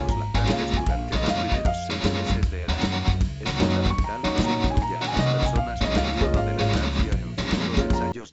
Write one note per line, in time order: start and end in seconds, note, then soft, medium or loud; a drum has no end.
0.08 0.32 G#1 medium
0.08 0.35 A#5 loud
0.08 kick loud
0.08 ride medium
0.34 0.46 G#1 medium
0.34 0.46 A#2 medium
0.34 0.47 G#3 medium
0.34 0.47 C#4 medium
0.34 0.47 F4 medium
0.34 0.48 G#5 medium
0.34 snare soft
0.34 ride medium
0.47 0.82 C#2 medium
0.47 0.78 A#2 medium
0.47 0.71 G#3 medium
0.47 0.78 G#3 medium
0.47 0.71 A#3 medium
0.47 0.78 C#4 medium
0.47 0.72 C#4 medium
0.47 0.78 F4 medium
0.47 0.72 F4 medium
0.47 0.75 F5 medium
0.47 snare loud
0.47 ride medium
0.74 0.88 G#5 medium
0.74 kick medium
0.74 snare soft
0.74 ride medium
0.86 1.10 A#1 medium
0.86 1.13 F5 medium
0.86 kick loud
0.86 snare soft
0.86 ride medium
1.12 1.24 A#1 medium
1.12 1.25 A#2 medium
1.12 1.25 G#3 medium
1.12 1.25 C#4 medium
1.12 1.26 F4 medium
1.12 1.27 D#5 medium
1.12 snare soft
1.12 ride medium
1.25 1.48 F2 medium
1.25 1.56 A#2 medium
1.25 1.56 G#3 medium
1.25 1.56 C#4 medium
1.25 1.57 F4 medium
1.25 1.53 F5 medium
1.25 snare loud
1.25 ride medium
1.52 1.64 F2 medium
1.52 1.66 D#5 medium
1.52 kick medium
1.52 snare soft
1.52 ride medium
1.65 2.00 F2 medium
1.65 2.41 F5 loud
1.65 kick loud
1.65 ride medium
1.90 2.03 A#2 medium
1.90 2.03 G#3 medium
1.90 2.04 C#4 medium
1.90 2.04 F4 loud
1.90 snare soft
1.90 ride medium
2.03 2.27 F#2 medium
2.03 2.34 A#2 medium
2.03 2.28 G#3 medium
2.03 2.34 G#3 medium
2.03 2.28 A#3 medium
2.03 2.28 C#4 medium
2.03 2.35 C#4 medium
2.03 2.35 F4 medium
2.03 2.28 F4 medium
2.03 snare loud
2.03 ride medium
2.30 2.43 F#2 medium
2.30 kick medium
2.30 snare soft
2.30 ride medium
2.43 2.66 D#2 medium
2.43 kick loud
2.43 snare soft
2.43 ride medium
2.68 2.80 D#2 medium
2.68 2.80 D#3 medium
2.68 2.81 A#3 medium
2.68 2.81 C#4 medium
2.68 2.81 F#4 medium
2.68 snare soft
2.68 ride medium
2.81 3.05 F#2 medium
2.81 3.12 D#3 medium
2.81 3.12 A#3 medium
2.81 3.12 C#4 medium
2.81 3.12 F#4 medium
2.81 snare loud
2.81 ride medium
3.07 3.19 F#2 medium
3.07 kick medium
3.07 snare soft
3.07 ride medium
3.21 3.44 C#2 medium
3.21 kick loud
3.21 snare soft
3.21 ride medium
3.46 3.59 C#2 medium
3.46 3.57 D#3 medium
3.46 3.58 A#3 medium
3.46 3.58 C#4 medium
3.46 3.58 F#4 medium
3.46 snare soft
3.46 ride medium
3.58 3.94 F#2 medium
3.58 3.89 D#3 medium
3.58 3.83 F#3 medium
3.58 3.90 A#3 medium
3.58 3.83 A#3 medium
3.58 3.90 C#4 medium
3.58 3.83 C#4 medium
3.58 3.84 D#4 medium
3.58 3.90 F#4 medium
3.58 snare loud
3.58 ride medium
3.86 kick medium
3.86 snare soft
3.86 ride medium
3.90 4.01 C#6 medium
3.98 4.22 D#2 medium
3.98 kick loud
3.98 snare soft
3.98 ride medium
4.04 4.27 A#5 medium
4.23 4.36 D#2 medium
4.23 4.35 D#3 medium
4.23 4.74 F#3 medium
4.23 4.74 A#3 medium
4.23 4.36 A#3 medium
4.23 4.74 C#4 medium
4.23 4.36 C#4 medium
4.23 4.74 D#4 medium
4.23 4.37 F#4 medium
4.23 snare soft
4.23 ride medium
4.28 4.39 C#6 medium
4.36 4.61 A#2 medium
4.36 4.67 D#3 medium
4.36 4.68 A#3 medium
4.36 4.68 C#4 medium
4.36 4.68 F#4 medium
4.36 snare loud
4.36 ride medium
4.44 4.67 A#5 loud
4.64 4.76 A#2 medium
4.64 kick medium
4.64 snare soft
4.64 ride medium
4.70 4.80 G#5 medium
4.77 5.12 A#2 medium
4.77 kick loud
4.77 snare soft
4.77 ride medium
4.82 5.05 A#5 loud
5.01 5.14 D#3 medium
5.01 5.15 A#3 medium
5.01 5.15 C#4 medium
5.01 5.15 F#4 loud
5.01 ride medium
5.06 5.18 G#5 medium
5.06 snare soft
5.16 5.39 C3 medium
5.16 5.46 D#3 medium
5.16 5.46 A#3 medium
5.16 5.46 C#4 medium
5.16 5.47 F#4 medium
5.16 5.43 D#5 medium
5.16 snare loud
5.16 ride medium
5.42 5.54 C3 medium
5.42 5.57 G#5 medium
5.42 kick medium
5.42 snare soft
5.42 ride medium
5.56 5.79 A#1 medium
5.56 5.82 F5 medium
5.56 kick loud
5.56 ride medium
5.81 5.93 A#1 medium
5.81 5.93 A#2 medium
5.81 5.93 F3 medium
5.81 5.94 G#3 medium
5.81 5.94 C#4 medium
5.81 5.96 D#5 medium
5.81 snare soft
5.81 ride medium
5.94 6.17 C#2 medium
5.94 6.24 A#2 medium
5.94 6.24 F3 medium
5.94 6.25 G#3 medium
5.94 6.25 C#4 medium
5.94 6.20 F5 medium
5.94 snare loud
5.94 ride medium
6.21 6.32 C#2 medium
6.21 6.57 G#3 medium
6.21 6.57 A#3 medium
6.21 6.57 C#4 medium
6.21 6.58 F4 medium
6.21 6.35 D#5 medium
6.21 kick medium
6.21 snare soft
6.21 ride medium
6.34 6.57 G#1 medium
6.34 7.11 F5 loud
6.34 kick loud
6.34 snare soft
6.34 ride medium
6.59 6.71 G#1 medium
6.59 6.72 A#2 medium
6.59 6.72 F3 medium
6.59 6.71 G#3 medium
6.59 6.73 G#3 loud
6.59 6.71 A#3 medium
6.59 6.72 C#4 medium
6.59 6.71 C#4 medium
6.59 6.72 F4 medium
6.59 snare soft
6.59 ride medium
6.73 7.07 C#2 loud
6.73 7.03 A#2 medium
6.73 7.03 F3 medium
6.73 7.03 G#3 medium
6.73 7.04 C#4 medium
6.73 snare loud
6.73 ride medium
6.99 kick medium
6.99 snare soft
6.99 ride medium
7.12 7.35 A#1 medium
7.12 kick loud
7.12 ride medium
7.38 7.50 A#1 medium
7.38 7.51 A#2 medium
7.38 7.52 F3 medium
7.38 7.51 G#3 medium
7.38 7.51 C#4 medium
7.38 snare soft
7.38 ride medium
7.51 7.74 F2 medium
7.51 7.82 A#2 medium
7.51 7.82 F3 medium
7.51 7.82 G#3 medium
7.51 7.82 C#4 medium
7.51 snare loud
7.51 ride loud
7.77 7.89 F2 medium
7.77 8.12 G#3 medium
7.77 8.12 A#3 medium
7.77 8.12 C#4 medium
7.77 8.12 F4 medium
7.77 kick medium
7.77 snare soft
7.77 ride medium
7.90 8.12 F2 loud
7.90 8.12 A#5 loud
7.90 kick loud
7.90 snare soft
7.90 ride medium